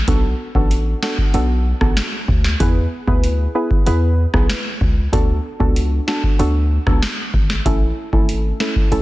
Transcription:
0.08 B1 B3 D4 F#4 A4, kick, closed hi-hat
0.55 A1 B3 D4 F#4 A4, kick
0.71 closed hi-hat
1.02 B3 D4 F#4 A4, snare
1.18 kick
1.34 B1 B3 D4 F#4 A4, closed hi-hat
1.81 A1 B3 D4 F#4 A4, kick, cross-stick
1.97 snare, closed hi-hat
2.28 D2, kick
2.44 snare
2.60 E2 B3 E4 G#4 B4, kick, closed hi-hat
3.07 D2 B3 E4 G#4 B4, kick
3.24 closed hi-hat
3.55 B3 E4 G#4 B4
3.71 kick
3.86 E2 B3 E4 G#4 B4, closed hi-hat
4.34 B1 B3 E4 G#4 B4, kick, cross-stick
4.50 snare, closed hi-hat
4.81 C#2, kick
5.12 D2 B3 D4 F#4 A4, kick, closed hi-hat
5.60 C#2 B3 D4 F#4 A4, kick
5.76 closed hi-hat
6.07 B3 D4 F#4 A4, snare
6.24 kick
6.39 D2 B3 D4 F#4 A4, closed hi-hat
6.86 C#2 B3 D4 F#4 A4, kick, cross-stick
7.02 snare, closed hi-hat
7.34 G#1, kick
7.50 snare
7.65 A1 A3 C#4 E4 A4, kick, closed hi-hat
8.13 G#1 A3 C#4 E4 A4, kick
8.29 closed hi-hat
8.60 A3 C#4 E4 A4, snare
8.76 kick
8.91 A1 A3 C#4 E4 A4, closed hi-hat

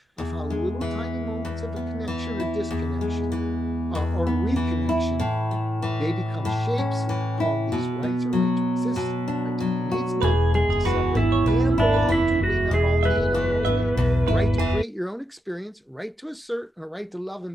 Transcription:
0.18 E2
0.50 G#3
0.81 E3
1.45 E2
1.76 B3
2.08 E3
2.40 E4
2.71 E2
3.01 G#3
3.32 E3
3.95 E2
4.27 B3
4.56 E3
4.89 E4
5.20 A2
5.51 A3
5.82 E3
6.45 A2
6.78 C#4
7.09 E3
7.40 E4
7.72 B2
8.03 B3
8.33 F#3
8.96 B2
9.28 D4
9.60 F#3
9.92 F#4
10.22 E1 E2 G#4 B4
10.54 G#3 G#4
10.69 F#1 G#4
10.85 E3 F#4 B4
11.15 G#1 B3 E4
11.32 C#5
11.46 B1 E2 B4
11.77 G#1 D4 E4
11.94 B4
12.09 F#1 E3 E4
12.40 F#1 F#4
12.71 E1 E2 G#4
13.03 G#3 B4 E5
13.17 F#1
13.34 E3
13.65 G#1 B3 E5
13.97 B1 E2
14.28 G#1 E4 B4
14.58 F#1 E3 G#4

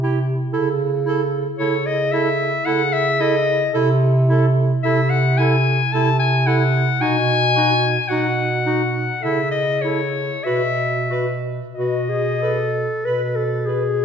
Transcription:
Already playing: C3
0.03 E4 G4
0.53 C#3 E4 A4
1.05 E4 A4
1.59 C#3 E4 A4 C#5
1.86 D#5
2.12 E4 A4 E5
2.65 C#3 E4 A4 F#5
2.93 E5
3.20 E4 A4 D#5
3.74 C3 E4 A4
4.29 E4 A4
4.83 C3 E4 A4 E5
5.10 F#5
5.38 E4 A4 G#5
5.93 C3 E4 A4 A5
6.20 G#5
6.47 E4 A4 F#5
7.00 B2 D#4 F#4 G#5
7.55 D#4 F#4
8.08 B2 D#4 F#4 F#5
8.66 D#4 F#4
9.23 C#3 E4 A4 E5
9.51 D#5
9.81 E4 A4 C#5
10.44 B2 F#4 B4 E5
11.10 F#4 B4
11.75 B2 F#4 D#5
11.79 B4
12.09 G#4
12.42 A4 B4
13.04 B2 B4
13.35 A4
13.66 G#4 B4

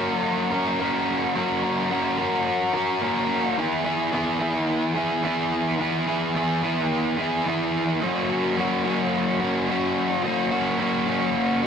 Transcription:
Already playing: F#3 A#3 F#4 A#4
0.00 C#4
0.51 C#4 F#4 A#4
0.79 A#3 C#4 F#4 A#4
1.35 F#3 A#3 C#4 F#4 A#4
1.63 C#4 F#4 A#4
1.90 A#3 C#4 F#4 A#4
2.18 C#4 F#4 A#4
2.74 C#4 F#4 A#4
3.01 A#3 C#4 F#4 A#4
3.57 E3 B3 E4 G#4
3.85 B3 E4 G#4
4.12 E3 B3 E4 G#4
4.39 B3 E4 G#4
4.95 B3 E4 G#4
5.23 E3 B3 E4 G#4
5.79 E3 B3 E4 G#4
6.07 B3 E4 G#4
6.34 E3 B3 E4 G#4
6.63 B3 E4 G#4
7.17 B3 E4 G#4
7.46 E3 B3 E4 G#4
8.01 F#3 A#3 C#4 F#4
8.29 A#3 C#4 F#4
8.57 F#3 A#3 C#4 F#4
8.84 A#3 C#4 F#4
9.40 A#3 C#4 F#4
9.67 F#3 A#3 C#4 F#4
10.23 F#3 A#3 C#4 F#4
10.51 A#3 C#4 F#4
10.78 F#3 A#3 C#4 F#4
11.07 A#3 C#4 F#4
11.62 F#4

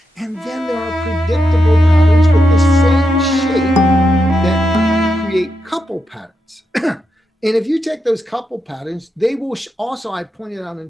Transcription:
0.34 E2 E4
1.34 D#4
2.32 C#4
3.29 E2 C4
3.76 F#3 G5
4.29 E4
4.75 A3

